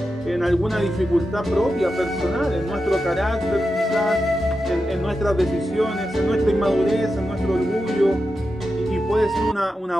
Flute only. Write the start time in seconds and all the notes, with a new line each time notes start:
Already playing: D5
0.71 C5
0.97 D5
1.47 E5
1.71 F#5
2.21 D5
2.44 C#5
2.71 F#5
3.20 E5
4.69 B4
4.92 C#5
5.44 E5
5.69 F#5
6.18 D5
6.43 C5
6.68 E5
7.17 F#5
8.87 A5
9.13 A#5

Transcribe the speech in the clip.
en alguna dificultad propia, personal, en nuestro carácter quizás, en, nuestras decisiones, en nuestra inmadurez, en nuestro orgullo, y, puede ser una,